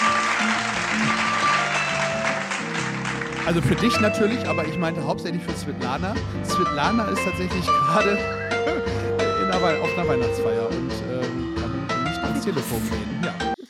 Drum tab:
RD |----------------|----------------|x-xxx-xxx-xxx-xx|x-xxx-xxx-xxx-xx|
SD |----------------|----------------|r-r-r-r-r-r-r--r|r-r-r-r-r-r-r--r|
BD |----------------|----------------|o--oo--oo--oo--o|o--oo--oo--oo--o|

RD |x-xxx-xxx-xxx-xx|
SD |r-r-r-r-r-r-r--r|
BD |o--oo--oo--oo--o|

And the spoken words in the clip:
Also für dich natürlich, aber ich meinte hauptsächlich für Svetlana. Svetlana ist tatsächlich gerade in einer, auf einer Weihnachtsfeier und ähm, kann nicht ans Telefon gehen. Ja,